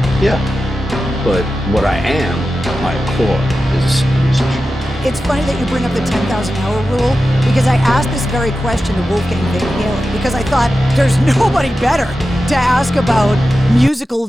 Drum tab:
RD |x-x-x-x-x-x-x-x-|x-x-x-x-x-x-x-x-|x-x-x-x-x-x-x-x-|x-x-x-x-x-x-x-x-|
SD |----o-------o---|----o------oo---|----o------oo---|----o-------o---|
BD |o-------o-------|o-------o-------|o-------o-------|o-------o-------|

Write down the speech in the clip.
Yeah, but what I am at my core is a musician. it's funny that you bring up the 10,000 hour rule because I asked this very question to Wolfgang Van Halen because I thought there's nobody better to ask about musical